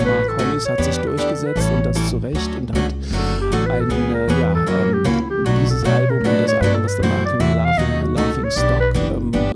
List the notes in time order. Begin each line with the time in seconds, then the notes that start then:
0.00 A1 D3 F#3 A3 C#4 F#4
0.05 B4
0.28 A4
0.39 D3 F#3 A3 C#4 F#4
0.65 C#5
0.78 E2 E3 B3 D4 G4
0.94 B4
1.07 A4
1.17 E3 B3 D4 G4
1.46 B4
1.55 A1 E3 G3 C#4 E4 A4
1.61 C#5
1.95 E3 G3 C#4 E4 A4
2.32 D2 D3 F#3 A3 C#4 F#4
2.73 C#2 D3 F#3 A3 C#4 F#4
3.11 F#1 D3 F#3 A3 C#4 F#4
3.16 A4
3.41 G4
3.50 A1 D3 F#3 A3 C#4 F#4 A4
3.66 B4
3.80 A4
3.89 C#2 C#3 E3 B3 C#4 G#4
4.14 A#4
4.28 E2 C#3 E3 B3 C#4 G#4 B4
4.55 A4
4.66 F#2 C#3 E3 A#3 C#4 F#4 A#4
4.93 G4
5.04 C#2 C#3 E3 A#3 C#4 E4 F#4
5.30 G4
5.44 B1 B2 F#3 A3 D4 F#4
5.70 A4
5.82 B2 F#3 A3 D4 F#4 C#5
6.10 A#4
6.21 A2 B2 A3
6.25 F#3 D4 F#4 B4
6.48 C#5
6.61 G2 B2 F#3 A3 D4 F#4 B4
6.74 A4
6.87 B4
6.99 F#2 C3 E3 A3 F#4 C5
7.04 E4
7.25 D5
7.40 E2 C3 E3 A3 E4 F#4 E5
7.65 F5
7.78 D#2 B2 F#3 A3 D#4 F#4 D#5
8.02 F#4
8.15 C#2 B2 F#3 A3 D#4 F#4 A4
8.44 C#5
8.56 B1 E3 B3 D4 G4 D5
8.80 B4
8.94 F#1 E3 B3 D4 G4
9.33 G1 E3 B3 D4 G4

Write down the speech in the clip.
Mark Hollis, hat sich durchgesetzt und das zu Recht und hat ein, äh, ja, ähm, dieses Album und das Album, was danach ging, Laughing, Laughing Stock, ähm,